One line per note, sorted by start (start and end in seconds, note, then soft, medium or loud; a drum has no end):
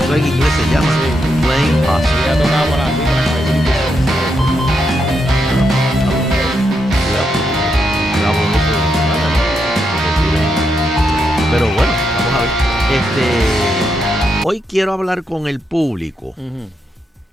0.00 0.17 F1 medium
0.00 0.20 F2 medium
0.00 0.21 C3 loud
0.00 0.21 F4 loud
0.00 snare loud
0.00 open hi-hat medium
0.22 0.38 F1 loud
0.22 0.41 F2 medium
0.22 0.41 C3 medium
0.22 0.42 F4 loud
0.22 open hi-hat medium
0.41 0.57 D#2 loud
0.41 0.62 D#3 medium
0.41 0.62 A#3 medium
0.41 0.83 D#4 loud
0.41 0.62 D#4 medium
0.41 kick loud
0.41 crash loud
0.53 snare soft
0.61 0.77 D#2 medium
0.61 0.81 D#3 medium
0.61 0.81 A#3 medium
0.61 open hi-hat medium
0.71 kick medium
0.71 snare soft
0.80 0.97 D#3 loud
0.80 1.02 D#3 medium
0.80 1.02 A#3 medium
0.80 1.03 D#4 loud
0.80 snare loud
0.80 open hi-hat medium
1.02 1.18 D#2 loud
1.02 1.21 D#3 medium
1.02 1.21 A#3 medium
1.02 open hi-hat medium
1.12 kick medium
1.22 1.38 A#1 medium
1.22 1.42 D#3 medium
1.22 1.42 A#3 medium
1.22 kick medium
1.22 open hi-hat medium
1.42 1.59 C3 medium
1.42 1.63 D#3 loud
1.42 1.64 A#3 loud
1.42 1.63 D#4 loud
1.42 kick medium
1.42 open hi-hat medium
1.62 1.79 D#2 loud
1.62 1.83 D#3 medium
1.62 1.83 A#3 medium
1.62 1.84 C5 loud
1.62 snare loud
1.62 open hi-hat medium
1.82 2.00 D#2 loud
1.82 2.04 D#3 medium
1.82 2.03 A#3 medium
1.82 2.04 D5 loud
1.82 open hi-hat medium
2.03 2.20 D#2 loud
2.03 2.24 D#3 medium
2.03 2.24 A#3 medium
2.03 2.25 D#4 medium
2.03 2.25 D#5 loud
2.03 kick loud
2.03 open hi-hat medium
2.15 snare soft
2.24 2.40 D#2 medium
2.24 2.44 D#3 medium
2.24 2.45 A#3 medium
2.24 2.66 D5 medium
2.24 open hi-hat medium
2.34 kick medium
2.34 snare soft
2.44 2.60 D#3 medium
2.44 2.65 D#3 medium
2.44 2.65 A#3 medium
2.44 2.66 D#4 loud
2.44 snare loud
2.44 open hi-hat medium
2.65 2.81 D#2 loud
2.65 2.85 D#3 medium
2.65 2.85 A#3 medium
2.65 2.86 D#5 loud
2.65 open hi-hat medium
2.75 kick medium
2.85 3.00 A#1 medium
2.85 3.06 D#3 medium
2.85 3.05 A#3 medium
2.85 3.07 F5 medium
2.85 kick medium
2.85 open hi-hat medium
3.05 3.21 C3 medium
3.05 3.26 D#3 medium
3.05 3.26 A#3 loud
3.05 3.27 D#4 loud
3.05 3.86 D#5 loud
3.05 kick medium
3.05 open hi-hat medium
3.25 3.41 D#2 loud
3.25 3.45 D#3 medium
3.25 3.46 A#3 loud
3.25 snare loud
3.25 open hi-hat medium
3.46 3.61 D#2 loud
3.46 3.66 D#3 medium
3.46 3.66 A#3 medium
3.46 open hi-hat medium
3.67 3.82 F1 loud
3.67 3.86 F2 medium
3.67 3.87 C3 medium
3.67 3.87 F3 medium
3.67 kick loud
3.67 open hi-hat medium
3.78 snare soft
3.86 4.02 F1 medium
3.86 4.06 F2 medium
3.86 4.07 C3 medium
3.86 open hi-hat medium
3.97 kick medium
3.97 snare soft
4.07 4.22 F2 loud
4.07 4.25 F2 medium
4.07 4.26 C3 loud
4.07 4.27 F3 loud
4.07 snare loud
4.07 open hi-hat medium
4.27 4.42 F1 medium
4.27 4.46 F2 medium
4.27 4.46 C3 medium
4.27 open hi-hat medium
4.37 4.49 C6 loud
4.37 kick medium
4.47 4.63 C2 medium
4.47 4.67 F2 medium
4.47 4.67 C3 medium
4.47 kick medium
4.47 open hi-hat medium
4.59 4.69 C6 medium
4.68 4.83 D#2 medium
4.68 4.87 F2 medium
4.68 4.88 C3 loud
4.68 4.89 F3 loud
4.68 4.78 G#5 medium
4.68 kick medium
4.68 open hi-hat medium
4.79 4.87 F5 loud
4.87 5.04 F1 medium
4.87 5.07 F2 medium
4.87 5.07 C3 loud
4.87 4.98 G#5 loud
4.87 snare loud
4.87 open hi-hat medium
4.99 5.08 F5 loud
5.08 5.25 B1 loud
5.08 5.28 F2 medium
5.08 5.28 C3 medium
5.08 5.27 D#5 loud
5.08 open hi-hat medium
5.27 5.44 C2 loud
5.27 5.49 C3 medium
5.27 5.49 G3 medium
5.27 5.49 C4 medium
5.27 6.47 E5 loud
5.27 kick loud
5.27 open hi-hat medium
5.49 5.65 C2 loud
5.49 5.68 C3 medium
5.49 5.68 G3 medium
5.49 open hi-hat medium
5.59 kick medium
5.69 5.89 C3 loud
5.69 5.86 C3 loud
5.69 5.89 G3 loud
5.69 5.90 C4 loud
5.69 snare loud
5.69 open hi-hat medium
5.90 6.06 C2 loud
5.90 6.09 C3 medium
5.90 6.09 G3 medium
5.90 open hi-hat medium
6.01 kick medium
6.11 6.26 G1 loud
6.11 6.29 C3 medium
6.11 6.29 G3 medium
6.11 kick medium
6.11 open hi-hat medium
6.30 6.46 E2 medium
6.30 6.50 C3 medium
6.30 6.50 G3 loud
6.30 6.50 C4 loud
6.30 kick medium
6.30 open hi-hat medium
6.52 6.70 C3 medium
6.52 6.70 G3 medium
6.73 6.91 C3 medium
6.73 6.91 G3 medium
6.92 7.21 F1 loud
6.92 7.52 F2 medium
6.92 7.53 C3 medium
6.92 7.53 F3 medium
6.92 kick loud
6.92 crash loud
7.13 7.70 F5 loud
7.13 ride medium
7.33 7.48 G1 medium
7.33 snare loud
7.33 ride loud
7.53 7.68 G#1 loud
7.53 8.54 G#2 medium
7.53 8.52 D#3 medium
7.53 8.55 G#3 loud
7.53 ride medium
7.73 7.87 G#1 medium
7.73 8.12 G#5 loud
7.73 kick loud
7.73 ride loud
7.93 8.08 G#1 medium
7.93 ride medium
8.13 8.43 F2 medium
8.13 8.55 G5 loud
8.13 snare loud
8.13 ride loud
8.34 ride medium
8.53 8.68 D#2 loud
8.53 9.34 D#3 medium
8.53 9.36 A#3 medium
8.53 9.35 D#4 medium
8.53 9.15 F5 loud
8.53 kick loud
8.53 ride loud
8.73 8.89 D#2 medium
8.73 ride medium
8.94 9.09 D#2 medium
8.94 snare loud
8.94 ride loud
9.14 9.30 D#2 medium
9.14 9.34 D#5 medium
9.14 ride medium
9.35 9.64 A#1 medium
9.35 9.94 A#2 medium
9.35 9.95 F3 loud
9.35 9.97 A#3 loud
9.35 9.73 D5 medium
9.35 kick loud
9.35 ride loud
9.56 ride medium
9.76 9.95 G2 loud
9.76 snare loud
9.76 ride loud
9.95 10.10 D#2 loud
9.95 10.95 D#3 medium
9.95 10.97 A#3 medium
9.95 10.97 D#4 loud
9.95 ride medium
10.16 10.45 D#2 loud
10.16 kick loud
10.16 ride medium
10.35 10.99 F5 loud
10.35 ride medium
10.56 10.86 D#2 medium
10.56 snare loud
10.56 ride loud
10.77 ride medium
10.96 11.12 D#2 loud
10.96 11.16 D#3 medium
10.96 11.16 A#3 medium
10.96 11.16 D#4 medium
10.96 11.34 A5 loud
10.96 kick loud
10.96 ride loud
11.17 11.32 D#2 medium
11.17 11.58 D#3 medium
11.17 11.57 A#3 medium
11.17 11.57 D#4 medium
11.17 ride medium
11.37 11.68 D#2 loud
11.37 11.80 G5 loud
11.37 snare loud
11.37 ride loud
11.58 ride medium
11.77 11.93 A#1 loud
11.77 12.78 A#2 medium
11.77 12.79 F3 medium
11.77 12.79 A#3 medium
11.77 12.40 F5 medium
11.77 kick loud
11.77 ride loud
11.98 12.14 A#1 medium
11.98 ride medium
12.19 12.34 A#1 medium
12.19 snare loud
12.19 ride loud
12.39 12.54 A#1 medium
12.39 12.61 F5 medium
12.39 ride medium
12.59 12.89 A#1 medium
12.59 12.98 G5 medium
12.59 kick loud
12.59 ride medium
12.80 12.98 A#2 medium
12.80 13.00 F3 medium
12.80 12.99 A#3 medium
12.80 kick medium
12.80 ride medium
13.00 13.15 G2 medium
13.00 13.39 A#2 medium
13.00 13.40 F3 medium
13.00 13.40 A#3 loud
13.00 snare medium
13.11 snare medium
13.21 13.35 E1 medium
13.21 snare loud
13.30 snare medium
13.40 13.69 F1 medium
13.40 14.00 F2 medium
13.40 14.01 C3 medium
13.40 14.01 F3 medium
13.40 kick loud
13.40 crash loud
13.61 14.23 F5 medium
13.61 ride medium
13.81 13.96 A1 medium
13.81 snare loud
13.81 ride medium
14.01 14.15 G#1 loud
14.01 14.44 G#2 medium
14.01 14.44 D#3 medium
14.01 14.44 G#3 loud
14.01 ride medium
14.21 14.36 G#1 medium
14.21 14.44 G#5 loud
14.21 kick loud
14.21 ride medium